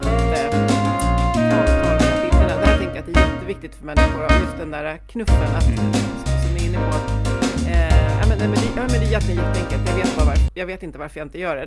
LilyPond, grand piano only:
\new Staff \with { instrumentName = "Grand piano" } { \time 4/4 \key ees \dorian \tempo 4 = 92 << { r1 | <bes des' ees'>16 r8 <bes des' ees'>16 r4 <bes des' ees'>16 r16 <bes des' ees'>16 r4 r16 | \key aes \major f''4. ees''4. r4 | f''4. ees''4. r4 | } \\ { <aes c' des' f'>16 r16 <des' f'>16 <aes c' des' f'>16 r16 <aes c' des' aes'>8 r16 <des' f'>16 <aes c' des' f'>8 r16 <aes c' des' aes'>16 <des' f'>16 <ges bes des' f'>8 | r1 | <g bes c' ees'>16 r16 <c' ees'>16 <g bes c' f'>4 r16 <c' f'>16 <g bes c' ees'>8 r16 <g bes c' f'>16 r16 <c' ees'>16 <c' f'>16 | <g bes c' ees'>16 r16 <c' f'>16 <g bes c' f'>4 r16 <c' ees'>16 <g bes c' ees'>8 r16 <g bes c' f'>16 r16 <c' ees'>16 <c' ees'>16 | } >> }